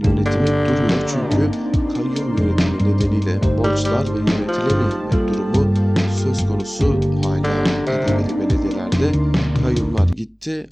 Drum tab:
HH |xxxxxxxxxxxxxxxx|xxxxxxxxxxxxxxxx|xxxxxxxxxxxxxxxx|
SD |----o-------o---|----o-------o---|----o-----o-o---|
T1 |----------------|----------------|------------oo--|
T2 |----------------|----------------|---------------o|
BD |o-------o-----o-|o-------o-o-----|o-------o-----o-|